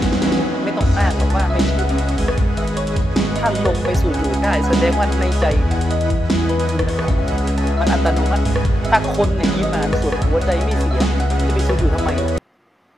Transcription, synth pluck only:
0.02 F#5
0.22 F#5
0.81 E5
1.00 F#5
1.30 A5
1.50 E5
1.79 F#5
2.58 E5
2.77 C#5
3.36 D#5
3.66 F#5
3.95 F#5
4.14 G#5
4.44 B5
4.64 F#5
4.93 G#5
5.71 F#5
5.91 D#5
6.49 B4
6.79 B4
7.08 E5
7.28 F#5
7.58 A5
7.77 E5
8.06 F#5
8.85 E5
9.04 C#5
9.63 D#5
9.93 F#5
10.22 E5
10.41 F#5
10.71 A5
10.91 E5
11.20 F#5
11.98 E5
12.18 C#5

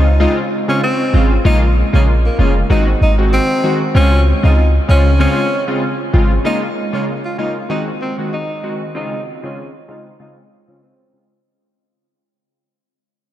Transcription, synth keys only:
0.19 C#3 G#3 C4 F4
0.68 C#3 G#3 C4 F4
1.13 C#3 G#3 C4 F4
1.44 C#3 G#3 A#3 F4
1.93 C#3 G#3 A#3 F4
2.38 C#3 G#3 A#3 F4
2.70 D#3 G#3 C4 F#4
3.18 D#3 G#3 C4 F#4
3.63 D#3 G#3 C4 F#4
3.94 C#3 G#3 C4 F4
4.43 C#3 G#3 C4 F4
4.88 C#3 G#3 C4 F4
5.19 C#3 G#3 C4 F4
5.67 C#3 G#3 C4 F4
6.13 C#3 G#3 C4 F4
6.44 C#3 G#3 A#3 F4
6.93 C#3 G#3 A#3 F4
7.38 C#3 G#3 A#3 F4
7.69 D#3 G#3 C4 F#4
8.18 D#3 G#3 C4 F#4
8.63 D#3 G#3 C4 F#4
8.95 C#3 G#3 C4 F4
9.43 C#3 G#3 C4 F4
9.88 C#3 G#3 C4 F4
10.19 C#3 G#3 C4 F4
10.67 C#3 G#3 C4 F4
11.13 C#3 G#3 C4 F4

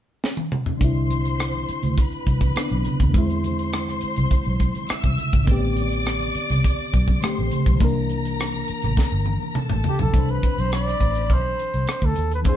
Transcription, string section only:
0.79 C5 C6
1.97 B4 B5
3.15 C5 C6
4.89 E5 E6
5.47 D5 D6
7.21 C5 C6
7.81 A#4 A#5
9.55 A4 A5
10.13 C5 B5
12.45 G#4 G#5

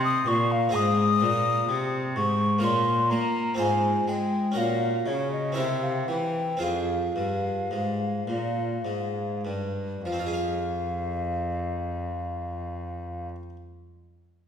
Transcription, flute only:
0.05 D#6
0.28 C#6
0.52 F5
0.75 D#6
2.16 C#6
2.63 C6
3.10 A#5
3.59 G#5
4.08 G5
4.57 F5
5.07 C#5
5.33 D#5
5.58 E5
5.83 F5
6.09 G5
6.63 F5
10.04 F5

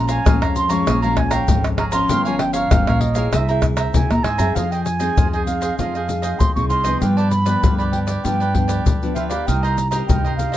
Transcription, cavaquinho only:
0.07 C#5 F5 A#5
0.25 G#4 C#5 F5 A#5
0.42 C#5 F5 A#5
0.69 C#5 F5 A#5
0.87 G#4 C#5 F5 A#5
1.02 C#5 F5 A#5
1.16 muted cavaquinho stroke
1.31 C#5 F5 A#5
1.77 G#4 C#5 F5 A#5
1.92 C#5 F5 A#5
2.09 G4 A#4 C#5 F5
2.25 A#4 C#5 F5
2.39 muted cavaquinho stroke
2.53 A#4 C#5 F5
2.70 G4 A#4 C#5 F5
2.87 A#4 C#5 F5
3.15 A#4 C#5 F5
3.33 G#4 C5 E5 A#5
3.49 C5 E5 A#5
3.62 muted cavaquinho stroke
3.77 C5 E5 A#5
4.24 G#4 C5 E5 A#5
4.38 C5 E5 A#5
4.56 F4 G#4 C5 D#5
4.72 G#4 C5 D#5
4.86 muted cavaquinho stroke
4.99 G#4 C5 D#5
5.17 F4 G#4 C5 D#5
5.33 G#4 C5 D#5
5.61 G#4 C5 D#5
5.79 F4 G#4 C5 D#5
5.95 G#4 C5 D#5
6.08 muted cavaquinho stroke
6.22 G#4 C5 D#5
6.69 F4 G#4 C5 D#5
6.84 G#4 C5 D#5
7.02 F4 G4 B4 D5
7.17 G4 B4 D5
7.32 muted cavaquinho stroke
7.45 G4 B4 D5
7.63 F4 G4 B4 D5
7.78 G4 B4 D5
8.07 G4 B4 D5
8.24 F4 G4 B4 D5
8.40 G4 B4 D5
8.54 muted cavaquinho stroke
8.68 G4 B4 D5
9.15 F4 G4 B4 D5
9.30 G4 B4 D5
9.47 D#4 A#4 C5 D#5
9.63 A#4 C5 D#5
9.77 muted cavaquinho stroke
9.91 A#4 C5 D#5
10.09 D#4 A#4 C5 D#5
10.24 A#4 C5 D#5
10.52 C5 D#5

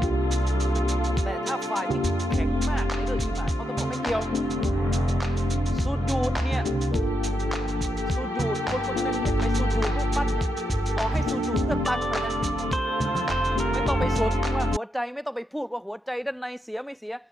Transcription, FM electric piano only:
Already playing: F4 G4
0.00 A#3 D4 F4 G4
1.89 A#3 D4 F4 G4
2.30 A3 C4 D4 G4
4.32 A3 C4 D4 G4
4.61 A3 C4 D4 G4
6.64 A3 C4 D4 G4
6.91 A#3 D4 F4 A4
8.95 A#3 D4 F4 A4
9.24 A#3 D4 F4 A4
11.26 A#3 D4 F4 A4
11.53 A3 C4 D4
11.57 G4
13.55 A3 C4 D4 G4
13.83 A3 C4 D4 G4

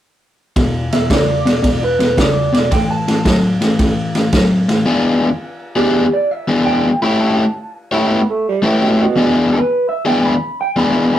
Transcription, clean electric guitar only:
0.93 E5
1.11 D5
1.84 B4
2.20 D5
2.54 D5
2.73 G5
2.91 A5
5.77 G4
6.13 D5
6.31 E5
6.65 G5
7.02 B5
7.20 A5
9.53 B4
9.89 E5
10.07 G5
10.26 B5
10.61 G5
10.78 B5
11.15 B5

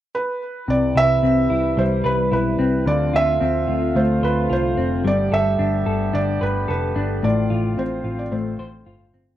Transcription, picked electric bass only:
0.68 C2
0.96 C2
1.23 C2
1.50 C2
1.78 C2
2.05 C2
2.32 B1
2.59 C2
2.86 D2
3.13 D2
3.41 D2
3.68 D2
3.95 D2
4.22 D2
4.50 C2
4.77 F1
5.04 G1
5.32 G1
5.59 G1
5.86 G1
6.14 G1
6.42 G1
6.69 F1
6.96 G1
7.23 A1
7.51 A1
7.78 A1
8.04 A1
8.32 A1
8.59 A1
8.87 G1
9.13 G1

